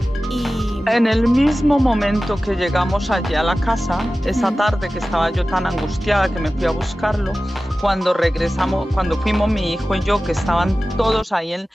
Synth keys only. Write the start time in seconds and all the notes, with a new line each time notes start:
1.52 G#3 C4
1.58 D#4 G4
3.30 G#3 C4
3.36 D#4 G4
5.07 G#3 C4
5.13 D#4 G4
6.54 G#3 C4
6.59 D#4 G4
8.63 C4 D4
8.68 D#4 G4
10.41 G3 A#3
10.46 D4 G4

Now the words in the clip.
Y... En el mismo momento que llegamos allí a la casa, esa tarde que estaba yo tan angustiada que me fui a buscarlo, cuando regresamos, cuando fuimos mi hijo y yo, que estaban todos ahí